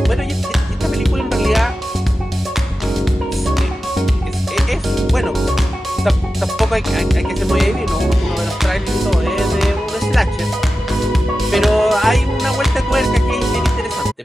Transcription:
<<
  \new Staff \with { instrumentName = "String section" } { \time 4/4 \key fis \mixolydian \tempo 4 = 119 r1 | r1 | r1 | r1 |
<b' b''>1~ | <b' b''>1~ | <b' b''>1 | }
  \new Staff \with { instrumentName = "Clean electric guitar" } { \time 4/4 \key fis \mixolydian r16 fis'16 r16 cis''16 cis'16 r4 ais'16 r16 cis''16 cis'16 fis'16 cis''16 fis'16 | r16 fis'16 r16 cis''16 cis'16 r4 ais'16 r16 cis''16 cis'16 fis'16 cis''16 fis'16 | r16 fis'16 r16 cis''16 cis'16 r4 ais'16 r16 cis''16 cis'16 fis'16 cis''16 fis'16 | r16 fis'16 r16 cis''16 cis'16 r4 ais'16 r16 cis''16 cis'16 fis'16 cis''16 fis'16 |
r16 gis'16 r16 dis''16 dis'16 r4 cis''16 r16 dis''16 dis'16 gis'16 dis''16 gis'16 | r16 gis'16 r16 dis''16 dis'16 r4 cis''16 r16 dis''16 dis'16 gis'16 dis''16 gis'16 | r16 gis'16 r16 dis''16 dis'16 r4 cis''16 r16 dis''16 dis'16 gis'16 dis''16 gis'16 | }
  \new Staff \with { instrumentName = "Tine electric piano" } { \time 4/4 \key fis \mixolydian r4. <gis cis' dis' fis' ais'>4 <gis cis' dis' fis' ais'>16 r4 r16 | r4. <gis cis' dis' fis' ais'>4~ <gis cis' dis' fis' ais'>16 <gis cis' dis' fis' cis''>16 r8. <gis cis' dis' fis' ais'>16 | r4. <gis cis' dis' fis' ais'>4 <gis cis' dis' fis' ais'>16 r4 r16 | r4. <gis cis' dis' fis' ais'>4~ <gis cis' dis' fis' ais'>16 <gis cis' dis' fis' gis'>16 <gis cis' dis' fis' dis''>16 r8 <gis b dis' fis' cis''>16 |
r4. <gis b dis' fis' b'>4 <gis b dis' fis' b'>16 r4 r16 | r4. <gis b dis' fis' b'>4~ <gis b dis' fis' b'>16 <gis b dis' fis' cis''>16 r8. <gis b dis' fis' b'>16 | r4. <gis b dis' fis' b'>4 <gis b dis' fis' b'>16 r4 r16 | }
  \new Staff \with { instrumentName = "Fingered electric bass" } { \clef bass \time 4/4 \key fis \mixolydian fis,,8 fis,16 r8 fis,,16 fis,,16 fis,,16 fis,,16 r16 fis,,16 cis,16 r8. fis,16 | fis,,8 fis,16 r8 fis,,16 fis,,16 fis,,16 fis,,16 r16 fis,,16 cis,16 r8. fis,16 | fis,,8 fis,16 r8 fis,,16 fis,,16 fis,,16 fis,,16 r16 fis,,16 cis,16 r8. fis,16 | fis,,8 fis,16 r8 fis,,16 fis,,16 fis,,16 fis,,16 r16 fis,,16 cis,16 r16 dis,16 fis,,16 cis,16 |
gis,,8 gis,16 r8 gis,,16 gis,,16 gis,,16 gis,,16 r16 gis,,16 dis,16 r8. gis,16 | gis,,8 gis,16 r8 gis,,16 gis,,16 gis,,16 gis,,16 r16 gis,,16 dis,16 r8. gis,16 | gis,,8 gis,16 r8 gis,,16 gis,,16 gis,,16 gis,,16 r16 gis,,16 dis,16 r8. gis,16 | }
  \new DrumStaff \with { instrumentName = "Drums" } \drummode { \time 4/4 <hh bd>8 hho16 hh16 <hc hh bd>8 hho16 hh16 <hh bd>8 hho16 hh16 <hc hh bd>8 hho16 hh16 | <hh bd>8 hho16 hh16 <hc hh bd>8 <hc hho>16 hh16 <hh bd>8 hho16 hh16 <hc hh bd>8 hho16 hh16 | <hh bd>8 hho16 hh16 <hc hh bd>8 hho16 hh16 <hh bd>8 hho16 hh16 <hc hh bd>8 hho16 hh16 | <hh bd>8 hho16 hh16 <hc hh bd>8 <hc hho>16 hh16 <hh bd>8 hho16 hh16 <hc hh bd>8 hho16 hh16 |
<cymc hh bd>8 hho16 hh16 <hc hh bd>8 hho16 hh16 <hh bd>8 hho16 hh16 <hc hh bd>8 hho16 hh16 | <hh bd>8 hho16 hh16 <hc hh bd>8 <hc hho>16 hh16 <hh bd>8 hho16 hh16 <hc hh bd>8 hho16 hh16 | <hh bd>8 hho16 hh16 <hc hh bd>8 hho16 hh16 <hh bd>8 hho16 hh16 <hc hh bd>8 hho16 hh16 | }
>>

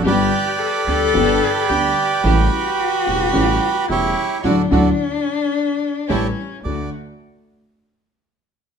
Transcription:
<<
  \new Staff \with { instrumentName = "Bandoneon" } { \time 4/4 \key d \major \tempo 4 = 109 << { d''1 | r2. cis''4 | <fis' a' d''>8 <fis' a' d''>8 r2 <g' a' cis''>8 r8 | d''8 r2. r8 | } \\ { <g' b'>1~ | <g' b'>2. <e' g'>4 | r1 | r1 | } >> }
  \new Staff \with { instrumentName = "Cello" } { \time 4/4 \key d \major g'4 a'8 a'4. g'4 | fis'2. e'4 | d'2. cis'4 | a8 r2. r8 | }
  \new Staff \with { instrumentName = "String section" } { \time 4/4 \key d \major <b d' g'>8 r4 <b d' g'>8 <b d' g'>8 r8 <b d' g'>8 r8 | <a cis' g'>8 r4 <a cis' g'>8 <a cis' g'>8 r8 <a cis' g'>8 r8 | <a d' fis'>8 <a d' fis'>8 r2 <a cis' e'>8 r8 | <a d' fis'>8 r2. r8 | }
  \new Staff \with { instrumentName = "Upright piano" } { \clef bass \time 4/4 \key d \major <g,, g, d g b g'>8 r4 <d, d g b g'>8 <g,, g, d g b g'>8 r8 <d, d g b g'>8 r8 | <a,, a, cis g a e'>8 r4 <e,, e, cis g a e'>8 <a,, a, cis g a e'>8 r8 <e,, e, cis g a e'>8 r8 | <a, d fis>8 <a, d fis>8 r2 <e g a>8 r8 | <d, a d' fis'>8 r2. r8 | }
  \new Staff \with { instrumentName = "Upright bass" } { \clef bass \time 4/4 \key d \major g,,8 r4 d,8 g,,8 r8 d,8 r8 | a,,8 r4 e,,8 a,,8 r8 e,,8 r8 | d,8 d,8 r2 a,,8 r8 | d,8 r2. r8 | }
>>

